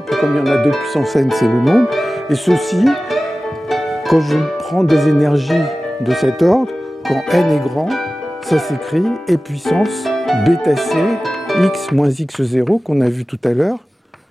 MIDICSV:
0, 0, Header, 1, 3, 480
1, 0, Start_track
1, 0, Tempo, 598802
1, 71, Time_signature, 4, 2, 24, 8
1, 9574, End_track
2, 0, Start_track
2, 0, Title_t, "Resonator guitar played with a steel bar"
2, 0, Program_c, 0, 25
2, 0, Note_on_c, 0, 72, 85
2, 90, Note_off_c, 0, 72, 0
2, 93, Note_on_c, 0, 76, 96
2, 97, Note_on_c, 0, 67, 76
2, 343, Note_off_c, 0, 76, 0
2, 345, Note_off_c, 0, 67, 0
2, 367, Note_on_c, 0, 74, 86
2, 376, Note_on_c, 0, 66, 69
2, 550, Note_off_c, 0, 66, 0
2, 564, Note_off_c, 0, 74, 0
2, 581, Note_on_c, 0, 64, 64
2, 585, Note_on_c, 0, 72, 85
2, 1013, Note_off_c, 0, 64, 0
2, 1045, Note_off_c, 0, 72, 0
2, 1048, Note_on_c, 0, 71, 95
2, 1052, Note_on_c, 0, 64, 73
2, 1302, Note_off_c, 0, 64, 0
2, 1327, Note_off_c, 0, 71, 0
2, 1336, Note_on_c, 0, 66, 59
2, 1337, Note_on_c, 0, 74, 74
2, 1509, Note_off_c, 0, 66, 0
2, 1527, Note_off_c, 0, 74, 0
2, 1538, Note_on_c, 0, 76, 80
2, 1543, Note_on_c, 0, 67, 66
2, 1875, Note_off_c, 0, 76, 0
2, 1875, Note_on_c, 0, 74, 80
2, 1971, Note_off_c, 0, 74, 0
2, 1973, Note_off_c, 0, 67, 0
2, 2007, Note_on_c, 0, 78, 87
2, 2011, Note_on_c, 0, 69, 74
2, 2080, Note_off_c, 0, 78, 0
2, 2083, Note_off_c, 0, 69, 0
2, 2294, Note_on_c, 0, 66, 65
2, 2294, Note_on_c, 0, 74, 83
2, 2467, Note_off_c, 0, 66, 0
2, 2484, Note_off_c, 0, 74, 0
2, 2484, Note_on_c, 0, 69, 66
2, 2488, Note_on_c, 0, 76, 91
2, 2923, Note_off_c, 0, 69, 0
2, 2971, Note_off_c, 0, 76, 0
2, 2972, Note_on_c, 0, 69, 75
2, 2974, Note_on_c, 0, 78, 105
2, 3221, Note_off_c, 0, 69, 0
2, 3248, Note_off_c, 0, 78, 0
2, 3248, Note_on_c, 0, 64, 62
2, 3253, Note_on_c, 0, 72, 85
2, 3423, Note_off_c, 0, 64, 0
2, 3444, Note_off_c, 0, 72, 0
2, 3449, Note_on_c, 0, 66, 61
2, 3453, Note_on_c, 0, 74, 80
2, 3885, Note_off_c, 0, 66, 0
2, 3925, Note_off_c, 0, 74, 0
2, 3928, Note_on_c, 0, 75, 91
2, 3929, Note_on_c, 0, 67, 70
2, 4365, Note_off_c, 0, 67, 0
2, 4404, Note_on_c, 0, 70, 67
2, 4407, Note_off_c, 0, 75, 0
2, 4410, Note_on_c, 0, 77, 82
2, 4842, Note_off_c, 0, 70, 0
2, 4844, Note_off_c, 0, 77, 0
2, 4890, Note_on_c, 0, 67, 67
2, 4893, Note_on_c, 0, 75, 89
2, 5606, Note_off_c, 0, 67, 0
2, 5651, Note_on_c, 0, 79, 86
2, 5654, Note_on_c, 0, 70, 62
2, 5662, Note_off_c, 0, 75, 0
2, 5826, Note_off_c, 0, 70, 0
2, 5843, Note_off_c, 0, 79, 0
2, 5853, Note_on_c, 0, 74, 77
2, 5855, Note_on_c, 0, 81, 97
2, 6287, Note_off_c, 0, 74, 0
2, 6333, Note_off_c, 0, 81, 0
2, 6333, Note_on_c, 0, 71, 63
2, 6342, Note_on_c, 0, 79, 91
2, 6767, Note_off_c, 0, 71, 0
2, 6818, Note_off_c, 0, 79, 0
2, 6820, Note_on_c, 0, 67, 63
2, 6829, Note_on_c, 0, 74, 83
2, 7251, Note_off_c, 0, 67, 0
2, 7255, Note_off_c, 0, 74, 0
2, 8053, Note_on_c, 0, 67, 68
2, 8062, Note_on_c, 0, 76, 102
2, 8227, Note_off_c, 0, 67, 0
2, 8239, Note_on_c, 0, 69, 69
2, 8244, Note_on_c, 0, 78, 96
2, 8250, Note_off_c, 0, 76, 0
2, 8588, Note_off_c, 0, 69, 0
2, 8628, Note_off_c, 0, 78, 0
2, 8630, Note_on_c, 0, 67, 83
2, 8634, Note_on_c, 0, 76, 104
2, 8670, Note_off_c, 0, 67, 0
2, 8673, Note_off_c, 0, 76, 0
2, 8742, Note_on_c, 0, 64, 77
2, 8746, Note_on_c, 0, 72, 105
2, 8988, Note_off_c, 0, 64, 0
2, 9010, Note_off_c, 0, 72, 0
2, 9014, Note_on_c, 0, 64, 68
2, 9019, Note_on_c, 0, 72, 86
2, 9188, Note_off_c, 0, 64, 0
2, 9210, Note_off_c, 0, 72, 0
2, 9210, Note_on_c, 0, 67, 72
2, 9215, Note_on_c, 0, 74, 96
2, 9574, Note_off_c, 0, 67, 0
2, 9574, Note_off_c, 0, 74, 0
2, 9574, End_track
3, 0, Start_track
3, 0, Title_t, "Ukulele"
3, 0, Program_c, 1, 24
3, 0, Note_on_c, 1, 69, 61
3, 59, Note_on_c, 1, 72, 79
3, 64, Note_on_c, 1, 64, 88
3, 70, Note_off_c, 1, 69, 0
3, 70, Note_on_c, 1, 69, 95
3, 536, Note_off_c, 1, 72, 0
3, 545, Note_on_c, 1, 72, 58
3, 546, Note_off_c, 1, 64, 0
3, 549, Note_on_c, 1, 67, 55
3, 555, Note_off_c, 1, 69, 0
3, 558, Note_on_c, 1, 64, 56
3, 562, Note_on_c, 1, 69, 65
3, 807, Note_off_c, 1, 69, 0
3, 817, Note_on_c, 1, 69, 56
3, 821, Note_off_c, 1, 64, 0
3, 823, Note_off_c, 1, 67, 0
3, 828, Note_off_c, 1, 72, 0
3, 830, Note_on_c, 1, 64, 46
3, 832, Note_on_c, 1, 67, 41
3, 1021, Note_off_c, 1, 67, 0
3, 1023, Note_off_c, 1, 69, 0
3, 1024, Note_off_c, 1, 64, 0
3, 1031, Note_on_c, 1, 67, 68
3, 1034, Note_on_c, 1, 64, 71
3, 1041, Note_on_c, 1, 69, 74
3, 1300, Note_off_c, 1, 69, 0
3, 1307, Note_off_c, 1, 64, 0
3, 1310, Note_off_c, 1, 67, 0
3, 1310, Note_on_c, 1, 69, 44
3, 1316, Note_on_c, 1, 64, 44
3, 1503, Note_on_c, 1, 72, 53
3, 1508, Note_off_c, 1, 64, 0
3, 1509, Note_off_c, 1, 69, 0
3, 1510, Note_on_c, 1, 67, 64
3, 1518, Note_on_c, 1, 64, 60
3, 1520, Note_on_c, 1, 69, 55
3, 1977, Note_off_c, 1, 72, 0
3, 1980, Note_on_c, 1, 74, 86
3, 1985, Note_off_c, 1, 67, 0
3, 1988, Note_off_c, 1, 64, 0
3, 1988, Note_on_c, 1, 66, 80
3, 1991, Note_off_c, 1, 69, 0
3, 1991, Note_on_c, 1, 64, 85
3, 1994, Note_on_c, 1, 69, 91
3, 2467, Note_off_c, 1, 66, 0
3, 2467, Note_off_c, 1, 74, 0
3, 2469, Note_off_c, 1, 64, 0
3, 2470, Note_off_c, 1, 69, 0
3, 2470, Note_on_c, 1, 74, 55
3, 2476, Note_on_c, 1, 66, 58
3, 2483, Note_on_c, 1, 69, 65
3, 2485, Note_on_c, 1, 64, 66
3, 2739, Note_off_c, 1, 69, 0
3, 2748, Note_on_c, 1, 69, 53
3, 2749, Note_off_c, 1, 74, 0
3, 2751, Note_off_c, 1, 64, 0
3, 2752, Note_off_c, 1, 66, 0
3, 2761, Note_on_c, 1, 64, 44
3, 2765, Note_on_c, 1, 66, 41
3, 2939, Note_off_c, 1, 66, 0
3, 2947, Note_off_c, 1, 69, 0
3, 2947, Note_on_c, 1, 74, 68
3, 2948, Note_off_c, 1, 64, 0
3, 2949, Note_on_c, 1, 66, 66
3, 2958, Note_on_c, 1, 64, 70
3, 2960, Note_on_c, 1, 69, 68
3, 3216, Note_off_c, 1, 69, 0
3, 3223, Note_off_c, 1, 64, 0
3, 3226, Note_on_c, 1, 69, 47
3, 3227, Note_off_c, 1, 74, 0
3, 3228, Note_off_c, 1, 66, 0
3, 3233, Note_on_c, 1, 64, 41
3, 3243, Note_on_c, 1, 66, 35
3, 3425, Note_off_c, 1, 66, 0
3, 3425, Note_off_c, 1, 69, 0
3, 3429, Note_off_c, 1, 64, 0
3, 3430, Note_on_c, 1, 74, 48
3, 3434, Note_on_c, 1, 66, 63
3, 3440, Note_on_c, 1, 64, 61
3, 3444, Note_on_c, 1, 69, 58
3, 3908, Note_off_c, 1, 64, 0
3, 3909, Note_off_c, 1, 66, 0
3, 3912, Note_off_c, 1, 74, 0
3, 3912, Note_on_c, 1, 67, 84
3, 3914, Note_off_c, 1, 69, 0
3, 3915, Note_on_c, 1, 70, 85
3, 3916, Note_on_c, 1, 63, 83
3, 4378, Note_off_c, 1, 63, 0
3, 4383, Note_off_c, 1, 70, 0
3, 4387, Note_off_c, 1, 67, 0
3, 4387, Note_on_c, 1, 63, 57
3, 4387, Note_on_c, 1, 67, 56
3, 4393, Note_on_c, 1, 70, 60
3, 4399, Note_on_c, 1, 74, 57
3, 4660, Note_off_c, 1, 74, 0
3, 4666, Note_off_c, 1, 67, 0
3, 4667, Note_off_c, 1, 63, 0
3, 4669, Note_off_c, 1, 70, 0
3, 4670, Note_on_c, 1, 74, 54
3, 4678, Note_on_c, 1, 70, 45
3, 4685, Note_on_c, 1, 63, 39
3, 4858, Note_off_c, 1, 70, 0
3, 4861, Note_on_c, 1, 67, 63
3, 4863, Note_off_c, 1, 63, 0
3, 4867, Note_off_c, 1, 74, 0
3, 4872, Note_on_c, 1, 63, 59
3, 4873, Note_on_c, 1, 70, 65
3, 5143, Note_off_c, 1, 67, 0
3, 5144, Note_off_c, 1, 70, 0
3, 5149, Note_off_c, 1, 63, 0
3, 5153, Note_on_c, 1, 70, 37
3, 5157, Note_on_c, 1, 63, 38
3, 5336, Note_off_c, 1, 63, 0
3, 5342, Note_off_c, 1, 70, 0
3, 5343, Note_on_c, 1, 67, 59
3, 5346, Note_on_c, 1, 63, 58
3, 5352, Note_on_c, 1, 70, 51
3, 5816, Note_off_c, 1, 70, 0
3, 5820, Note_off_c, 1, 67, 0
3, 5820, Note_on_c, 1, 67, 77
3, 5823, Note_off_c, 1, 63, 0
3, 5825, Note_on_c, 1, 64, 84
3, 5826, Note_on_c, 1, 62, 88
3, 5833, Note_on_c, 1, 71, 100
3, 6300, Note_off_c, 1, 62, 0
3, 6302, Note_off_c, 1, 67, 0
3, 6306, Note_on_c, 1, 67, 58
3, 6309, Note_off_c, 1, 64, 0
3, 6309, Note_off_c, 1, 71, 0
3, 6309, Note_on_c, 1, 62, 65
3, 6313, Note_on_c, 1, 64, 60
3, 6321, Note_on_c, 1, 71, 66
3, 6578, Note_off_c, 1, 71, 0
3, 6586, Note_off_c, 1, 67, 0
3, 6587, Note_on_c, 1, 71, 52
3, 6588, Note_off_c, 1, 62, 0
3, 6590, Note_off_c, 1, 64, 0
3, 6599, Note_on_c, 1, 64, 46
3, 6603, Note_on_c, 1, 62, 42
3, 6772, Note_off_c, 1, 62, 0
3, 6777, Note_on_c, 1, 67, 61
3, 6779, Note_off_c, 1, 64, 0
3, 6782, Note_on_c, 1, 62, 62
3, 6786, Note_off_c, 1, 71, 0
3, 6788, Note_on_c, 1, 64, 69
3, 6795, Note_on_c, 1, 71, 68
3, 7046, Note_off_c, 1, 71, 0
3, 7055, Note_off_c, 1, 64, 0
3, 7055, Note_on_c, 1, 71, 51
3, 7062, Note_off_c, 1, 67, 0
3, 7064, Note_off_c, 1, 62, 0
3, 7065, Note_on_c, 1, 64, 38
3, 7073, Note_on_c, 1, 62, 37
3, 7241, Note_off_c, 1, 62, 0
3, 7247, Note_on_c, 1, 67, 52
3, 7251, Note_on_c, 1, 62, 59
3, 7252, Note_off_c, 1, 64, 0
3, 7252, Note_off_c, 1, 71, 0
3, 7261, Note_on_c, 1, 64, 52
3, 7262, Note_on_c, 1, 71, 60
3, 7730, Note_off_c, 1, 67, 0
3, 7732, Note_off_c, 1, 62, 0
3, 7733, Note_on_c, 1, 67, 91
3, 7735, Note_on_c, 1, 60, 98
3, 7738, Note_off_c, 1, 64, 0
3, 7739, Note_off_c, 1, 71, 0
3, 7741, Note_on_c, 1, 64, 101
3, 7742, Note_on_c, 1, 69, 100
3, 8203, Note_off_c, 1, 67, 0
3, 8206, Note_on_c, 1, 67, 62
3, 8210, Note_off_c, 1, 64, 0
3, 8212, Note_off_c, 1, 60, 0
3, 8215, Note_on_c, 1, 60, 66
3, 8220, Note_on_c, 1, 64, 60
3, 8221, Note_off_c, 1, 69, 0
3, 8224, Note_on_c, 1, 69, 56
3, 8481, Note_off_c, 1, 69, 0
3, 8489, Note_off_c, 1, 64, 0
3, 8491, Note_on_c, 1, 69, 54
3, 8498, Note_off_c, 1, 67, 0
3, 8498, Note_on_c, 1, 64, 46
3, 8499, Note_off_c, 1, 60, 0
3, 8509, Note_on_c, 1, 60, 45
3, 8688, Note_off_c, 1, 60, 0
3, 8694, Note_on_c, 1, 67, 68
3, 8697, Note_off_c, 1, 64, 0
3, 8697, Note_on_c, 1, 60, 60
3, 8699, Note_off_c, 1, 69, 0
3, 8707, Note_on_c, 1, 64, 78
3, 8711, Note_on_c, 1, 69, 64
3, 8967, Note_off_c, 1, 69, 0
3, 8976, Note_off_c, 1, 64, 0
3, 8977, Note_on_c, 1, 69, 48
3, 8982, Note_off_c, 1, 60, 0
3, 8983, Note_off_c, 1, 67, 0
3, 8985, Note_on_c, 1, 64, 43
3, 8991, Note_on_c, 1, 60, 41
3, 9174, Note_off_c, 1, 60, 0
3, 9180, Note_off_c, 1, 64, 0
3, 9181, Note_on_c, 1, 67, 52
3, 9183, Note_off_c, 1, 69, 0
3, 9184, Note_on_c, 1, 60, 55
3, 9190, Note_on_c, 1, 64, 61
3, 9197, Note_on_c, 1, 69, 57
3, 9574, Note_off_c, 1, 60, 0
3, 9574, Note_off_c, 1, 64, 0
3, 9574, Note_off_c, 1, 67, 0
3, 9574, Note_off_c, 1, 69, 0
3, 9574, End_track
0, 0, End_of_file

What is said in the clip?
Puis comme il y en a deux puissances n, c'est le nombre. Et ceci, quand je prends des énergies de cet ordre, quand n est grand, ça s'écrit e puissance bêta c x moins x0 qu'on a vu tout à l'heure.